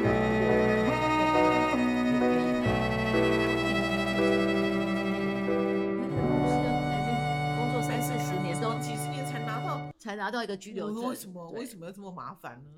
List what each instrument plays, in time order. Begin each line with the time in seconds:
0.04 grand piano B1, cello A3, violin D#5
0.47 grand piano D#4 F#4 B4
0.89 cello D#4
1.33 grand piano D#4 F#4 B4
1.74 cello B3
2.20 grand piano D#4 F#4 B4
2.65 grand piano B1, cello A3, violin E5
3.13 grand piano E4 G4 B4
3.62 cello G3
4.17 grand piano E4 G4 B4
5.47 grand piano E4 G4 B4
6.15 grand piano B1, cello D3, violin F#5
6.23 grand piano B2
6.30 grand piano D4
6.37 grand piano F#4
6.44 grand piano B4
6.51 grand piano F#5